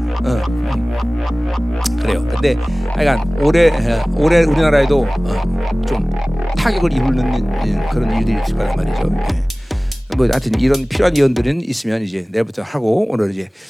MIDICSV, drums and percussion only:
0, 0, Header, 1, 2, 480
1, 0, Start_track
1, 0, Tempo, 500000
1, 11088, End_track
2, 0, Start_track
2, 0, Title_t, "Drums"
2, 8923, Note_on_c, 9, 36, 91
2, 9019, Note_off_c, 9, 36, 0
2, 9122, Note_on_c, 9, 42, 79
2, 9218, Note_off_c, 9, 42, 0
2, 9320, Note_on_c, 9, 36, 90
2, 9416, Note_off_c, 9, 36, 0
2, 9519, Note_on_c, 9, 42, 77
2, 9615, Note_off_c, 9, 42, 0
2, 9718, Note_on_c, 9, 36, 92
2, 9814, Note_off_c, 9, 36, 0
2, 9916, Note_on_c, 9, 42, 78
2, 10012, Note_off_c, 9, 42, 0
2, 10115, Note_on_c, 9, 36, 99
2, 10211, Note_off_c, 9, 36, 0
2, 10314, Note_on_c, 9, 42, 79
2, 10410, Note_off_c, 9, 42, 0
2, 10512, Note_on_c, 9, 36, 94
2, 10608, Note_off_c, 9, 36, 0
2, 10710, Note_on_c, 9, 42, 80
2, 10806, Note_off_c, 9, 42, 0
2, 10909, Note_on_c, 9, 36, 90
2, 11005, Note_off_c, 9, 36, 0
2, 11088, End_track
0, 0, End_of_file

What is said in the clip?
어, 음. 그래요. 근데 하여간 올해 에, 올해 우리나라에도 어, 좀 타격을 입는 그런 일들이 있을 거란 말이죠. 예. 뭐 하여튼 이런 필요한 예언들은 있으면 이제 내일부터 하고 오늘 이제